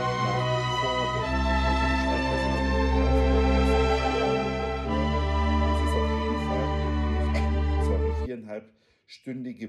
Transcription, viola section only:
0.00 0.38 B4 medium
0.38 0.79 D#5 medium
0.80 1.23 D#5 medium
1.23 2.11 E5 loud
2.11 2.55 D5 medium
2.54 2.99 C5 medium
2.99 4.90 E5 loud
4.91 8.27 D5 medium

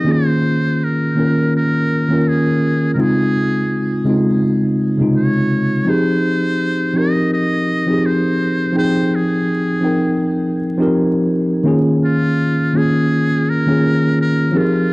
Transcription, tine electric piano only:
0.00 1.00 D#3 medium
0.00 0.11 F3 medium
0.00 0.11 C4 medium
0.00 0.11 D#4 medium
0.00 0.10 G4 medium
0.00 0.09 G#4 medium
0.00 0.11 A#4 medium
0.00 0.10 G5 medium
0.05 1.01 A#3 medium
0.05 1.01 C#4 medium
0.05 1.02 F4 medium
0.05 1.03 G#4 medium
1.15 1.92 D#3 medium
1.15 1.92 A#3 medium
1.15 1.93 C#4 medium
1.15 1.94 F4 medium
1.19 1.94 A#4 medium
2.08 2.84 D#3 medium
2.08 2.85 A#3 medium
2.08 2.85 C#4 medium
2.08 2.86 F4 medium
2.13 2.87 A#4 medium
2.95 3.90 C#3 medium
2.95 3.91 G#3 medium
2.95 3.91 C4 medium
2.95 3.92 D#4 medium
3.00 3.93 F4 medium
4.04 4.81 C#3 medium
4.04 4.82 G#3 medium
4.04 4.82 C4 medium
4.04 4.83 D#4 medium
4.09 4.83 F4 medium
4.97 5.75 C3 medium
4.97 5.73 C#3 medium
4.97 5.74 G#3 medium
4.97 5.75 D#4 medium
5.02 5.76 F4 medium
5.85 6.80 F3 medium
5.85 6.81 C4 medium
5.85 6.81 D#4 medium
5.85 6.82 G4 medium
5.90 6.82 G#4 medium
6.94 7.70 F3 medium
6.94 7.71 C4 medium
6.94 7.71 D#4 medium
6.94 7.72 G4 medium
6.98 7.73 A#4 medium
7.86 8.63 F3 medium
7.86 8.63 C4 medium
7.86 8.64 D#4 medium
7.86 8.64 G4 medium
7.91 8.65 G#4 medium
8.72 9.68 F3 medium
8.72 9.69 C4 medium
8.72 9.69 D#4 medium
8.72 9.70 G5 medium
8.77 9.71 G#4 medium
9.81 10.58 F3 medium
9.81 10.59 C4 medium
9.81 10.60 D#4 medium
9.81 10.60 G5 medium
9.85 10.61 A#4 medium
10.77 11.53 F3 medium
10.77 11.53 C4 medium
10.77 11.54 D#4 medium
10.77 11.54 G4 medium
10.82 11.55 A#4 medium
11.63 12.58 D#3 medium
11.63 12.59 A#3 medium
11.63 12.59 C#4 medium
11.63 12.60 F4 medium
11.68 12.60 G#4 loud
12.73 13.49 D#3 medium
12.73 13.49 A#3 medium
12.73 13.50 C#4 medium
12.73 13.51 F4 medium
12.77 13.51 G#4 medium
13.66 14.41 D#3 medium
13.66 14.42 A#3 medium
13.66 14.43 C#4 medium
13.66 14.43 F4 medium
13.71 14.44 G#4 medium
14.52 14.92 F3 medium
14.52 14.92 C4 medium
14.52 14.92 D#4 medium
14.52 14.92 G4 medium
14.52 14.92 G#4 medium
14.56 14.92 A#4 medium

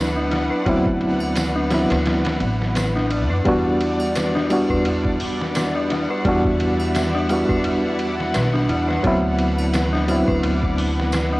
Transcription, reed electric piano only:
0.00 0.63 F#3 medium
0.00 0.64 B3 medium
0.00 0.64 C4 medium
0.00 0.65 E4 medium
0.66 1.67 F#3 medium
0.66 1.68 B3 medium
0.66 1.68 C4 medium
0.66 1.69 E4 loud
1.71 3.42 F#3 medium
1.71 3.42 B3 medium
1.71 3.43 C4 medium
1.71 3.43 E4 medium
3.45 4.46 G3 medium
3.45 4.47 B3 medium
3.45 4.47 D4 medium
3.45 4.48 F#4 loud
4.50 6.21 G3 medium
4.50 6.22 B3 medium
4.50 6.22 D4 medium
4.50 6.22 F#4 medium
6.25 7.26 G3 medium
6.25 7.27 B3 medium
6.25 7.27 D4 medium
6.25 7.28 F#4 loud
7.30 9.00 G3 medium
7.30 9.01 B3 medium
7.30 9.02 D4 medium
7.30 9.02 F#4 medium
9.03 10.05 F#3 loud
9.03 10.05 B3 medium
9.03 10.06 C4 medium
9.03 10.06 E4 loud
10.08 11.39 F#3 medium
10.08 11.39 B3 medium
10.08 11.39 C4 medium
10.08 11.39 E4 medium

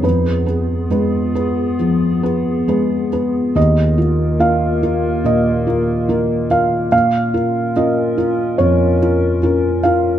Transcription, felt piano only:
0.02 0.45 F2 soft
0.02 0.45 B4 soft
0.46 0.87 G#4 soft
0.46 0.87 B4 soft
0.90 1.31 G#3 soft
0.90 1.31 G#4 soft
0.90 1.31 B4 soft
1.35 1.75 G#4 soft
1.35 1.76 B4 soft
1.80 2.22 F3 soft
2.23 2.64 G#4 soft
2.23 2.64 B4 soft
2.68 3.08 G#3 soft
2.68 3.08 G#4 soft
2.68 3.09 B4 soft
3.12 3.52 G#4 soft
3.12 3.52 B4 soft
3.55 3.97 D#2 soft
3.55 4.38 D#5 medium
3.98 4.37 F4 soft
3.98 4.37 A#4 soft
4.39 4.79 A#3 soft
4.39 4.79 F4 soft
4.39 4.79 A#4 soft
4.39 5.21 F5 medium
4.83 5.21 F4 soft
4.83 5.21 A#4 soft
5.24 5.66 A#2 soft
5.24 6.47 D#5 medium
5.67 6.05 F4 soft
5.67 6.05 A#4 soft
6.09 6.47 A#3 soft
6.09 6.47 F4 soft
6.09 6.47 A#4 soft
6.50 6.88 F4 soft
6.50 6.88 A#4 soft
6.50 6.90 F5 medium
6.92 7.33 A#2 soft
6.92 7.72 F5 medium
7.34 7.72 F4 soft
7.34 7.72 A#4 soft
7.76 8.14 C#4 soft
7.76 8.14 F4 soft
7.76 8.14 A#4 soft
7.76 8.55 D#5 medium
8.18 8.55 F4 soft
8.18 8.55 A#4 soft
8.58 8.99 F2 soft
8.58 9.79 C#5 medium
9.02 9.39 F4 soft
9.02 9.39 A#4 soft
9.43 9.80 C#4 soft
9.43 9.80 F4 soft
9.43 9.80 A#4 soft
9.83 10.18 F4 soft
9.83 10.18 A#4 soft
9.83 10.18 F5 medium

